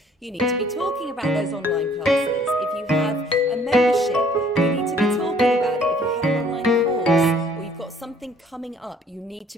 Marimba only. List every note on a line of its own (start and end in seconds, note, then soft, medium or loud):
0.40 0.67 B4 medium
1.23 1.50 C#5 medium
1.65 1.92 G#4 medium
2.06 2.33 C#5 medium
2.89 3.17 D#5 medium
3.32 3.59 B4 medium
3.73 4.00 B4 medium
4.15 4.42 E5 medium
4.57 4.84 C#5 medium
4.98 5.25 G#4 medium
5.40 5.67 B4 medium
5.81 6.08 D#5 medium
6.24 6.50 C#5 medium
6.65 6.92 A#4 medium
7.06 7.26 C#5 medium